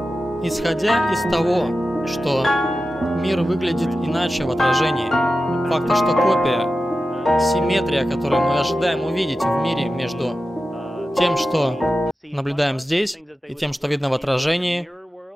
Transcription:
0.00 0.82 C#2 soft
0.00 1.24 F3 soft
0.00 1.60 A#3 soft
0.00 0.34 D#4 soft
0.00 0.83 D#5 medium
0.00 0.83 G#5 medium
0.00 0.82 C6 medium
0.00 0.86 D#6 medium
0.12 0.73 G#4 soft
0.51 1.10 D#4 soft
0.88 1.46 G#2 soft
0.88 2.42 A#5 medium
0.88 2.43 D#6 medium
0.88 2.43 G6 medium
0.88 2.46 A#6 medium
1.24 1.80 F3 soft
1.60 2.15 A#3 soft
1.95 2.51 D#4 soft
2.29 2.86 G#4 soft
2.45 4.57 G#5 medium
2.45 4.58 C#6 medium
2.45 4.57 F6 medium
2.45 4.61 G#6 medium
2.64 3.00 D#4 soft
3.01 5.11 F2 medium
3.38 3.94 F3 soft
3.73 4.29 A#3 soft
4.08 4.65 D#4 soft
4.45 5.01 F4 soft
4.60 5.10 G5 medium
4.60 5.10 C6 medium
4.60 5.10 D#6 medium
4.60 5.14 G6 medium
4.79 5.36 D#4 soft
5.11 5.70 C3 soft
5.11 5.88 F5 medium
5.11 5.88 A#5 medium
5.11 5.88 C#6 medium
5.11 5.91 F6 medium
5.48 6.05 F3 soft
5.84 6.41 A#3 soft
5.90 6.16 D#5 medium
5.90 6.16 G#5 medium
5.90 6.15 C6 medium
5.90 6.18 D#6 medium
6.16 6.76 D#4 soft
6.16 7.22 C5 medium
6.16 7.22 F5 medium
6.16 7.22 G#5 medium
6.16 7.25 C6 medium
6.55 7.12 F4 soft
6.91 7.27 D#4 soft
7.26 9.39 D#2 soft
7.26 8.31 A#4 medium
7.26 8.31 D#5 medium
7.26 8.31 G5 medium
7.26 8.34 A#5 medium
7.62 8.20 F3 soft
7.99 8.57 A#3 soft
8.32 8.91 D#4 soft
8.32 9.38 C5 medium
8.32 9.38 F5 medium
8.32 9.38 G#5 medium
8.32 9.42 C6 medium
8.68 9.27 G4 soft
9.05 9.65 D#4 soft
9.40 10.02 A#2 soft
9.40 11.13 C#5 medium
9.40 11.14 G5 soft
9.40 11.13 A#5 medium
9.40 11.17 C#6 medium
9.79 10.41 F3 soft
10.18 10.81 A#3 soft
10.56 11.22 D#4 soft
10.97 11.64 G4 soft
11.17 11.78 C5 soft
11.17 11.78 F5 soft
11.17 11.77 G#5 soft
11.17 11.81 C6 medium
11.40 11.82 D#4 soft
11.80 12.11 A#1 soft
11.80 12.11 A#4 soft
11.80 12.11 D#5 soft
11.80 12.11 G5 soft
11.80 12.11 A#5 medium

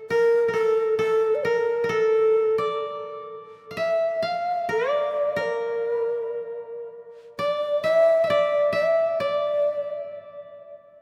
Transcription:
0.00 0.16 A4 medium
0.10 0.51 A#4 loud
0.10 0.48 A#4 medium
0.48 0.59 A#4 soft
0.53 0.98 A4 medium
0.53 0.96 A4 medium
0.98 1.36 A4 loud
0.98 1.51 A4 medium
1.35 1.45 D5 medium
1.44 1.93 A#4 loud
1.44 1.83 A#4 medium
1.84 1.95 A#4 medium
1.89 3.80 A4 medium
1.89 2.83 A4 loud
2.58 4.18 D5 medium
3.71 3.83 F5 medium
3.77 4.28 E5 medium
4.22 5.67 F5 medium
4.22 4.71 F5 medium
4.69 6.29 D5 medium
4.69 5.43 D5 medium
5.36 5.90 A#4 medium
5.42 6.95 A#4 medium
5.90 6.05 B4 medium
6.05 6.20 A#4 medium
6.20 6.35 B4 medium
6.35 7.20 A#4 medium
7.39 8.30 D5 medium
7.39 7.80 D5 loud
7.83 8.29 E5 medium
7.83 8.23 E5 medium
8.24 8.73 D5 loud
8.24 8.72 E5 medium
8.30 9.20 D5 medium
8.73 10.22 E5 medium
8.73 9.22 E5 medium
9.20 10.80 D5 medium
9.20 10.16 D5 medium

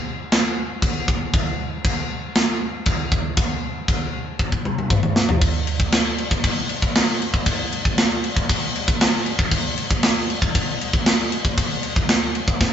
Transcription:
0.32 snare loud
0.32 china medium
0.82 kick medium
0.82 china medium
1.08 kick medium
1.34 kick loud
1.34 china medium
1.85 kick medium
1.85 china medium
2.35 snare loud
2.35 china medium
2.86 kick loud
2.86 china medium
3.12 kick medium
3.37 kick loud
3.37 china medium
3.88 kick medium
3.88 china medium
4.39 kick medium
4.52 kick medium
4.65 mid tom medium
4.78 mid tom medium
4.90 kick medium
4.90 mid tom medium
5.03 mid tom medium
5.16 snare loud
5.29 floor tom medium
5.41 kick loud
5.41 crash medium
5.67 crash medium
5.80 kick medium
5.92 snare loud
5.92 crash medium
6.18 crash medium
6.31 kick loud
6.44 kick loud
6.44 crash medium
6.69 crash medium
6.82 kick medium
6.95 snare loud
6.95 crash medium
7.22 crash medium
7.34 kick medium
7.46 kick loud
7.46 crash medium
7.72 crash medium
7.85 kick medium
7.98 snare loud
7.98 crash medium
8.24 crash medium
8.36 kick medium
8.49 kick loud
8.49 crash medium
8.76 crash medium
8.88 kick medium
9.01 snare loud
9.01 crash medium
9.26 crash medium
9.39 kick medium
9.51 kick loud
9.51 crash medium
9.77 crash medium
9.91 kick medium
10.03 snare loud
10.03 crash medium
10.30 crash medium
10.42 kick loud
10.55 kick loud
10.55 crash medium
10.81 crash medium
10.93 kick medium
11.06 snare loud
11.06 crash medium
11.32 crash medium
11.45 kick medium
11.58 kick loud
11.58 crash medium
11.83 crash medium
11.96 kick medium
12.09 snare loud
12.09 crash medium
12.35 crash medium
12.48 kick loud
12.61 kick loud
12.61 snare medium

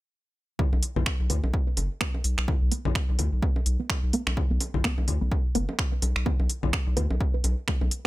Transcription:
0.59 0.61 B3 loud
0.59 kick loud
0.59 low conga medium
0.73 0.81 B1 loud
0.73 low bongo soft
0.83 open hi-hat medium
0.96 1.04 B1 loud
0.96 0.98 B3 medium
0.96 low conga medium
1.06 finger snap medium
1.06 kick loud
1.06 low bongo soft
1.20 1.28 B1 medium
1.30 1.41 D2 medium
1.30 1.32 B3 medium
1.30 open hi-hat medium
1.30 low conga medium
1.44 1.52 B1 loud
1.44 low bongo soft
1.54 kick loud
1.67 1.69 B3 medium
1.77 1.88 F#1 loud
1.77 open hi-hat medium
1.77 low bongo soft
2.01 2.03 B3 loud
2.01 finger snap medium
2.01 kick loud
2.14 low bongo soft
2.24 2.35 B1 medium
2.24 open hi-hat medium
2.38 2.46 B1 medium
2.38 2.40 B3 medium
2.38 finger snap medium
2.48 kick loud
2.48 low bongo soft
2.48 low conga medium
2.62 2.70 B1 loud
2.72 2.74 B3 loud
2.72 open hi-hat medium
2.85 2.93 B1 loud
2.85 low bongo soft
2.85 low conga medium
2.95 finger snap medium
2.95 kick loud
3.09 3.17 B1 medium
3.09 3.11 B3 medium
3.19 3.30 D2 medium
3.19 open hi-hat medium
3.19 low bongo soft
3.19 low conga medium
3.32 3.41 B1 loud
3.42 3.45 B3 loud
3.42 kick loud
3.56 low bongo soft
3.66 3.77 B1 medium
3.66 open hi-hat medium
3.80 3.82 B3 medium
3.90 finger snap medium
3.90 kick loud
3.90 low bongo soft
4.03 4.11 B1 loud
4.13 4.16 B3 loud
4.13 open hi-hat medium
4.27 4.35 B1 medium
4.27 finger snap medium
4.27 low bongo soft
4.37 kick loud
4.37 low conga medium
4.51 4.59 B1 loud
4.51 4.53 B3 medium
4.61 open hi-hat medium
4.61 low bongo soft
4.74 4.82 B1 loud
4.74 low conga medium
4.84 4.87 B3 loud
4.84 finger snap medium
4.84 kick loud
4.98 5.06 B1 medium
4.98 low bongo soft
5.08 5.19 D2 medium
5.08 open hi-hat medium
5.08 low conga medium
5.21 5.30 B1 loud
5.21 5.23 B3 medium
5.31 kick loud
5.31 low bongo soft
5.55 5.66 F#1 loud
5.55 5.57 B3 loud
5.55 open hi-hat medium
5.69 low bongo soft
5.79 finger snap medium
5.79 kick loud
5.92 5.94 B3 medium
6.02 6.13 B1 medium
6.02 open hi-hat medium
6.02 low bongo soft
6.16 6.24 B1 medium
6.16 finger snap medium
6.26 6.28 B3 loud
6.26 kick loud
6.26 low conga medium
6.40 6.48 B1 loud
6.40 low bongo soft
6.50 open hi-hat medium
6.63 6.71 B1 loud
6.63 6.65 B3 medium
6.63 low conga medium
6.73 finger snap medium
6.73 kick loud
6.73 low bongo soft
6.87 6.95 B1 medium
6.97 7.08 D2 medium
6.97 6.99 B3 loud
6.97 open hi-hat medium
6.97 low conga medium
7.11 7.19 B1 loud
7.11 low bongo soft
7.21 kick loud
7.34 7.36 B3 medium
7.44 7.55 B1 medium
7.44 open hi-hat medium
7.44 low bongo soft
7.68 7.70 A3 medium
7.68 finger snap medium
7.68 kick loud
7.81 7.89 B1 loud
7.81 7.86 B3 medium
7.81 low bongo soft
7.91 open hi-hat medium

